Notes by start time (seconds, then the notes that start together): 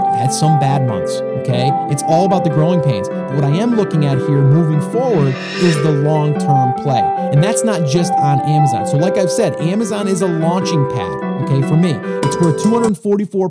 Already playing: C3 A3 E4 G4 A4 B4 D5 E5 G5
0.07 G3 G4
0.27 A3 A4 G5
0.47 G3 G4 E5
0.68 F#3 F#4 C5
0.88 G3 G4 A4
1.29 E5
1.49 F#3 F#4 G5
1.69 E3 E4
1.89 D4 D5 G5
2.10 E3 E4 E5
2.30 F#3 F#4 C5
2.50 D3 E3 G3 E4 G4
2.91 D5
3.11 F#3 F#4 E5
3.31 G3 G4
3.51 A3 A4 E5
3.72 G3 G4 D5
3.92 F#3 F#4 B4
4.12 G3 E4 G4
4.53 D5
4.73 F#3 F#4 E5
4.93 E3 E4, reverse cymbal
5.13 F#3 F#4 E5
5.34 D5
5.54 G3 G4 B4
5.74 G3 G4 A4
6.15 E5
6.35 F#3 F#4 G5
6.55 G3 G4
6.76 A3 A4 G5
6.96 G3 G4 E5
7.16 F#3 F#4 C5
7.36 G3 G4 A4
7.77 E5
7.97 F#3 F#4 G5
8.18 E3 E4
8.38 D4 D5 G5
8.58 E3 E4 E5
8.79 F#3 F#4 C5
8.98 G3 E4 G4
9.39 D5
9.59 F#3 F#4 E5
9.80 G3 G4
10.00 A3 A4 E5
10.20 G3 G4 D5
10.41 F#3 F#4 B4
10.61 G3 E4 G4
11.02 D5
11.22 F#3 F#4 E5
11.42 E3 E4
11.62 F#3 F#4 E5
11.82 D5
12.03 G3 G4 B4
12.23 A1 C3 G3 A3 G4 A4 B5, kick, closed hi-hat
12.43 closed hi-hat
12.64 E5, closed hi-hat
12.84 F#3 F#4 G5, closed hi-hat